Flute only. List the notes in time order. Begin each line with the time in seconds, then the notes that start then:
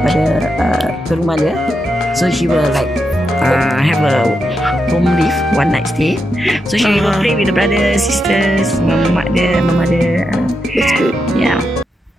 Already playing: F#5
0.26 D#5
0.42 F5
0.58 F#5
1.38 C#5
1.53 F5
1.70 D#5
1.85 F5
2.49 D#5
2.97 C#5
3.13 D#5
3.29 F5
3.93 F#5
4.08 F5
4.40 D#5
4.57 F#5
4.78 D#5
5.05 G5